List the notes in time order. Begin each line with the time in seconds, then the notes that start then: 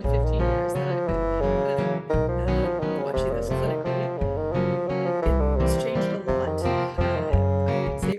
0.04 A#1 C#3
0.24 D#3
0.39 C#3 F3 A#3 C#4
0.74 C#3 F3 F#3 A#3 C#4
0.91 F3
1.07 F#1 E3
1.41 C#3 E3 F#3 A#3 C#4
1.78 E3 F#3 A#3 C#4
2.10 B1 D#3
2.28 F3
2.45 D#3 F#3 B3 C#4
2.64 F3
2.80 D#3 F#3 B3 C#4
2.98 C#3
3.13 F1 C3
3.32 A#2
3.48 C3 F3 A3 C4
3.66 D#3
3.84 C3 F3 A3 C4
4.18 F#1 C#3
4.37 D#3
4.52 C#3 F3 F#3 A#3 C#4
4.87 C#3 F#3 A#3 C#4
5.05 F3
5.22 C2 E3
5.41 D3
5.56 C3 E3 A#3
5.61 G3 C4
5.95 E3 G3 A#3 C4
6.27 F2 C3
6.47 D#3
6.62 C3 F3 A#3 C4
6.98 F2 C3 F3 A3 C4
7.16 D#3
7.31 F#2 C#3
7.67 C#3 F#3 A#3 C#4
7.86 C#2
8.02 C2 C#3 F#3 A#3 C#4